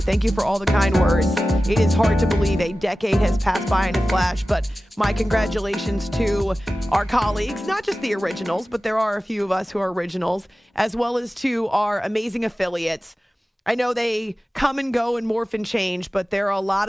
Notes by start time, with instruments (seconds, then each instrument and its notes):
Already playing: log drum bass C2
0.00 shaker
0.12 log drum bass A1, kick, shaker
0.27 high conga, shaker
0.39 shaker
0.55 shaker
0.67 log drum bass C2, tine electric piano G3 A3 C4 E4, finger snap, cross-stick, high conga, shaker
0.82 shaker
0.94 log drum bass D2, tine electric piano F#3 A3 C4 D4, kick, low conga, shaker
1.09 shaker
1.22 open hi-hat, high conga, shaker
1.37 tine electric piano F#3 A3 C4 D4, finger snap, cross-stick, shaker
1.49 kick, shaker
1.64 high conga, shaker
1.76 log drum bass E2, tine electric piano F#3 A3 C4 D4, high conga, low conga, shaker
1.91 shaker
2.03 log drum bass E2, tine electric piano E3 A3 B3 D4, kick, low conga, shaker
2.19 shaker
2.30 log drum bass D2, finger snap, kick, cross-stick, high conga, shaker
2.46 high conga, shaker
3.12 log drum bass G1, tine electric piano G3 A3 B3 F4, kick, shaker
3.27 shaker
3.40 shaker
3.55 tine electric piano G3 A3 B3 F4, finger snap, cross-stick, shaker
3.67 kick, shaker
3.82 shaker
3.94 log drum bass A1, tine electric piano G3 A3 B3 F4, finger snap, cross-stick, shaker
4.09 finger snap, cross-stick, shaker
4.22 kick, shaker
4.37 shaker
4.49 log drum bass G1, kick, shaker
4.64 shaker
4.76 shaker
4.91 shaker
5.03 log drum bass G1, tine electric piano G3 A3 B3 F4, finger snap, cross-stick, shaker
5.18 shaker
5.31 log drum bass F1, tine electric piano F3 A3 C4 E4, kick, shaker
5.45 shaker
5.58 shaker
5.73 tine electric piano F3 A3 C4 E4, finger snap, cross-stick, shaker
5.85 kick, shaker
6.01 shaker
6.13 log drum bass G1, tine electric piano F3 A3 C4 E4, shaker
6.27 shaker
6.40 kick, shaker
6.55 shaker
6.67 log drum bass F1, tine electric piano F3 A3 C4 E4, finger snap, kick, cross-stick, shaker
6.82 shaker
6.94 finger snap, kick, cross-stick, shaker
7.09 shaker
7.22 log drum bass G1, tine electric piano F3 A3 C4 E4, finger snap, kick, cross-stick, shaker
7.36 shaker
7.49 tine electric piano G3 A3 C4 E4, shaker
7.64 shaker
7.77 shaker
7.91 tine electric piano G3 A3 C4 E4, finger snap, cross-stick, shaker
8.03 shaker
8.19 shaker
8.31 tine electric piano G3 A3 C4 E4, finger snap, cross-stick, shaker
8.45 finger snap, cross-stick, shaker
8.59 shaker
8.73 shaker
8.85 shaker
9.00 shaker
9.12 shaker
9.28 shaker
9.40 tine electric piano G3 A3 C4 E4, finger snap, cross-stick, shaker
9.54 shaker
9.67 tine electric piano F#3 A3 C4 D4, shaker
9.82 shaker
9.95 shaker
10.09 tine electric piano F#3 A3 C4 D4, finger snap, cross-stick, shaker
10.22 shaker
10.37 shaker
10.49 tine electric piano F#3 A3 C4 D4, shaker
10.63 shaker
10.76 high tom, shaker
10.91 shaker
11.03 tine electric piano F#3 A3 C4 D4, mid tom, shaker
11.18 mid tom, shaker
11.30 mid tom, shaker
11.46 shaker
11.58 tine electric piano F#3 A3 C4 D4, floor tom, shaker
11.73 floor tom, shaker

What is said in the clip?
Thank you for all the kind words. It is hard to believe a decade has passed by in a flash, but my congratulations to our colleagues, not just the originals, but there are a few of us who are originals, as well as to our amazing affiliates. I know they come and go and morph and change, but there are a lot